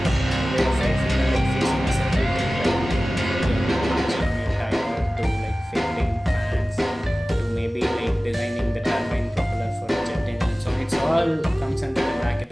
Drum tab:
CC |x---------------|----------------|----------------|----------------|
RD |--x-x-x-x-x-x-x-|x-x-x-x-x-x-----|----------------|----------------|
HH |----------------|----------------|o---o---o---o---|o---o---o---o---|
SD |----o-------o---|----o-------oooo|--o-o-------o---|----o-------o---|
BD |o-----o---o---o-|o-----o---o-----|o-o---o-o-----o-|o-o---o-o-----o-|

CC |----------------|----------------|
RD |----------------|----------------|
HH |o---o---o---o---|o---o---o---o---|
SD |----o-------o---|--o-o-------o---|
BD |--o---o-o-----o-|o-o-----o-----o-|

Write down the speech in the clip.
a way of life even like fixing a simple thing like your a puncture on your tire to like fitting fans to maybe like designing the turbine propeller for a jet engine and so on. It's all comes under the bracket